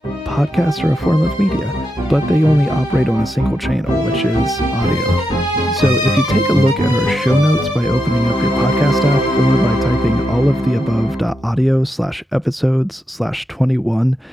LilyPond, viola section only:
\new Staff \with { instrumentName = "Viola section" } { \time 4/4 \key g \phrygian \tempo 4 = 123 <g g'>8 <g g'>8 <g g'>8 <g g'>8 <g g'>8 <g g'>8 <g g'>8 <g g'>8 | <g f'>8 <g f'>8 <g f'>8 <g f'>8 <g ees'>8 <g ees'>8 <g ees'>8 <g ees'>8 | <bes g'>8 <bes g'>8 <bes g'>8 <bes g'>8 <c' aes'>8 <c' aes'>8 <c' aes'>8 <c' aes'>8 | <c' g'>8 <c' g'>8 <c' g'>8 <c' g'>8 <b aes'>8 <b aes'>8 <b aes'>8 <b aes'>8 |
<e' g'>1~ | <e' g'>1 | }